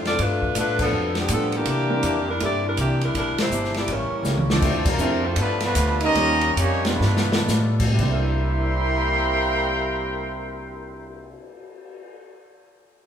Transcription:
Already playing: F2 F3 C4 D4 E4 A4
0.05 C4 F4 A4 D5, snare, ride
0.19 G2 G3 A3 B3 D4 F4 A4 B4, kick, ride
0.42 kick
0.55 A2 G3 A3 B3 D4 F4 A4 B4, kick, hi-hat pedal, ride
0.79 F3 B3 D4 A4, kick, crash
0.91 F2 G3 B3 F4 A4
1.15 F3 B3 D4 G4, snare, ride
1.28 A2 F3 G3 B3 D4 F4 A4, kick, hi-hat pedal, ride
1.52 E3 A#3 D4 G4, ride
1.65 C3 E3 A#3, kick, ride
1.70 D4
1.90 G3 C4 D4 E4 A#4
2.03 F2 C3 E3 A#3 D4, kick, hi-hat pedal, ride
2.29 G3 D4 E4 A#4
2.40 G2 C3 E3 G3 A#3 C4 D4 E4 G4 A4 D5, kick, ride
2.67 G3 D4 E4 A#4
2.77 C2 C3 E3 A#3 D4 G4, kick, hi-hat pedal, ride
3.01 G3 D4 E4 A#4, ride
3.14 A#1 E3 A#3 D4 E4 G4 A#4, kick, ride
3.18 G3
3.38 A#3 E4 G4 C5, muted upright bass stroke, snare, ride
3.50 G1 E3 A#3 D4 G4, hi-hat pedal
3.64 snare
3.74 E4, snare, ride
3.78 A#3 G4 D5
3.88 A1 A2 E3 G3 A#3 C#4 E4 A#4, kick, ride
4.11 muted upright bass stroke
4.23 C#2 A2 G3 A#3 C#4 E4 A4, snare, hi-hat pedal
4.38 mid tom
4.49 F3 A3 C4 D4 F4 A4 D5, snare
4.61 D2 D3 F3 A3 C4 D4 E4 F4 A4, kick, crash
4.85 C3 F3 A#3 C4 D4 A#4, kick, crash
4.97 F2 D3 F3 A3 C4 D4 E4 F4 C5, hi-hat pedal
5.24 F3 A3 C4 D4 F4 C5
5.36 G2 D3 F3 G3 A3 B3 F4 A4, kick, ride
5.40 D4 B4
5.60 D3 F3 B3, snare, ride
5.65 A3 D4 F4 B4
5.75 D2 G3 B3 F4 A4, kick, hi-hat pedal, ride
6.00 G3 A#3 C#4 D#4 G4 D#5, ride
6.04 A#4
6.15 D#2 D#3 G3 A#3 C#4 D#4 F4 G4 A#4, kick, ride
6.41 ride
6.56 F2 D#3 G3 A#3 C#4 G4, kick, hi-hat pedal, ride
6.61 A#3 D#4 C#5
6.85 D3 F3 G3 A3 B3 D4 F4 B4, snare, ride
7.00 G2 G3 B3 F4, snare
7.04 A4
7.17 snare
7.32 snare
7.47 A2 G3 B3 F4 A4, snare, hi-hat pedal
7.80 kick, crash
7.87 C3
7.92 C3 G3
7.97 C2 C3 G3 A#3 E4 G5, kick, crash
8.01 A#3 D4 A#4 E5 C6
8.07 E4
8.12 A#4
8.32 cymbal swell

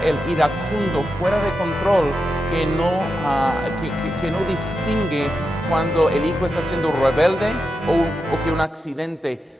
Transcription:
Already playing: B3 C5 E5
0.12 G1 G2
0.34 A1 A2 C4 E5
0.41 F5
0.48 E5
0.56 B1 B2
0.78 A1 A2 E4
1.00 G1 G2
1.23 F1 F2 D4 B4 D5
1.67 E1 E2 A4
1.89 F1 F2
2.11 G4 A4 C5
2.55 F4 G4
2.77 A4
2.99 G#1 G#2 E4 B4
3.21 A1 A2
3.43 B1 B2 D4
3.65 A1 A2
3.87 G#1 G#2 C4 E5
4.09 E1 E2
4.31 F1 F2 B3
4.53 G#1 G#2
4.75 A1 A2 C4 C5
5.18 F1 F2 D4 A4
5.40 G1 G2
5.62 A1 A2 C4 C5
5.83 G1 G2
6.05 F1 F2
6.27 E1 E2
6.50 G1 G2 G3 E4 B4
6.71 B3
6.93 E1 E2 C4 F#4
7.14 D4
7.36 E1 E2 E4 G4
7.58 F#4
7.80 G1 G2 E4 B4
8.02 D4
8.23 A1 A2 C4 A4 C5

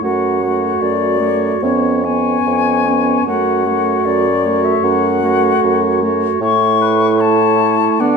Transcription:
0.02 F#2 A3 F#4 C#5 F#5
0.43 A3 F#4 C#5
0.81 F#2 D5
1.20 A3 F#4 C#5
1.62 F2 B3 C#4 C#5
2.05 B3 C#4 C#5 G#5
2.46 F2
2.87 B3 C#4 C#5
3.27 F#2 A3 F#4 C#5 F#5
3.67 A3 F#4 C#5
4.05 F#2 D5
4.45 A3 F#4 C#5
4.65 E5
4.83 F#2 F#5
5.23 A3 F#4 C#5
5.63 F#2
6.02 A3 F#4 C#5
6.41 A2 A3 E4 C#5 C#6
6.81 B4
7.18 C#5 A5
8.00 D3 B3 D4 D5 F#5

